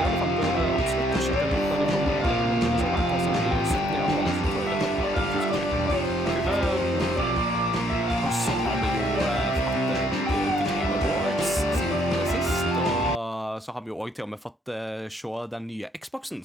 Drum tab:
CC |x-x-x-x-|x-x-x-x-|x-x-----|--------|
HH |--------|--------|--------|o-o-o-o-|
SD |--o---o-|--o---o-|--o-o-oo|--o---o-|
BD |o--oo--o|o--oo--o|o--oo---|o--oo--o|

CC |--------|--------|--------|--------|
HH |o-o-o-o-|o-o-o-o-|o-o-o---|o-o-o-o-|
SD |--o---o-|--o---o-|--o---oo|--o---o-|
BD |o--oo--o|o--oo--o|o--oo---|o--oo--o|

CC |--------|
HH |o-o-o-o-|
SD |--o---o-|
BD |o--oo--o|